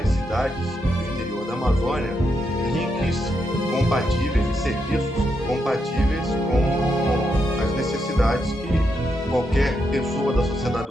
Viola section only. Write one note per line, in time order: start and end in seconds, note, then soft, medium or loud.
0.05 1.67 C5 medium
1.66 2.20 A#4 medium
2.20 2.74 G#4 medium
2.73 3.00 D5 medium
3.00 3.27 C5 medium
3.27 3.54 A#4 medium
3.55 3.81 G#4 medium
3.82 4.08 G#4 medium
4.08 4.35 C5 medium
4.35 4.90 C#5 medium
4.90 5.44 A#4 medium
5.44 5.99 G#4 medium
5.99 6.26 C#5 medium
6.26 6.52 A#4 medium
6.53 6.80 G#4 medium
6.79 7.61 C#5 medium
7.61 7.89 A#4 medium
7.89 8.70 G#4 medium
8.70 8.97 C#5 medium
8.98 10.85 B4 medium